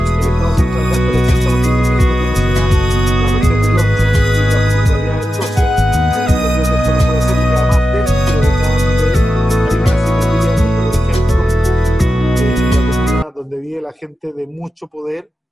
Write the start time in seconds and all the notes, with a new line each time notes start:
Already playing: E1 A3 E4 F#4 G#4 B4 C#5 D#6
0.05 E4, shaker
0.21 F#4, shaker
0.41 E4
0.57 B1 B2 B3 F#4, kick, shaker
0.77 D#4
0.93 B3, shaker
1.13 B1 D#4 F#4, shaker
1.17 shaker
1.23 shaker
1.28 kick, cross-stick, shaker
1.35 shaker
1.41 shaker
1.49 B3, shaker
1.63 D#4 G#4 D#5, shaker
1.84 B3, shaker
1.98 B2 F#4, kick, shaker
2.20 D#4
2.36 F#1 B3, shaker
2.56 D#4, cross-stick, shaker
2.71 A4, kick, shaker
2.90 B3, shaker
3.07 D#4, shaker
3.27 B3, shaker
3.41 G#1 G#2 G#3 G#4, kick, shaker
3.58 D#4
3.63 D#4 G#5, shaker
3.77 B3 B4, shaker
3.99 G#1 D#4, shaker
4.14 G#4, kick, cross-stick, shaker
4.34 B3, shaker
4.51 D#4, shaker
4.70 B3 B4, shaker
4.86 G#2, kick, shaker
5.07 D#4
5.22 B3, shaker
5.33 shaker
5.41 D#4, cross-stick, shaker
5.45 shaker
5.52 shaker
5.56 G#4 F#5, kick, shaker
5.77 G#1 B3, shaker
5.93 D#2 D#4, shaker
6.13 B3, shaker
6.27 B1 B2 B3 D#5, kick, shaker
6.49 D#4
6.54 D#5
6.64 B3, shaker
6.84 B1 D#4 C#5, shaker
6.91 F#4
7.00 A4, kick, cross-stick, shaker
7.21 B3, shaker
7.28 shaker
7.35 D#4 D#5
7.56 B3, shaker
7.72 B2, kick, shaker
7.92 D#4
8.06 F#1 B3 C#5, shaker
8.27 D#4, cross-stick, shaker
8.42 A4 B4, kick, shaker
8.63 B3, shaker
8.79 D#4, shaker
8.98 B3, shaker
9.14 A1 A3 A4, kick, shaker
9.23 E4
9.35 F#4
9.50 E4 A4, shaker
9.70 A1 F#4, shaker
9.80 B4
9.85 C#5, kick, cross-stick, shaker
10.06 E4, shaker
10.22 F#4, shaker
10.41 E4, shaker
10.57 A3, kick, shaker
10.78 F#4
10.93 E1 E4, shaker
11.13 F#4, cross-stick, shaker
11.28 A4 C#5, kick, shaker
11.48 E4, shaker
11.65 F#4, shaker
11.85 E4, shaker
12.00 B1 B2 B3 F#4, kick, shaker
12.20 D#4
12.25 D#5
12.35 B3 F#4, shaker
12.56 B1 D#4, shaker
12.72 kick, cross-stick, shaker
12.92 B3, shaker
13.07 D#4 G#4, shaker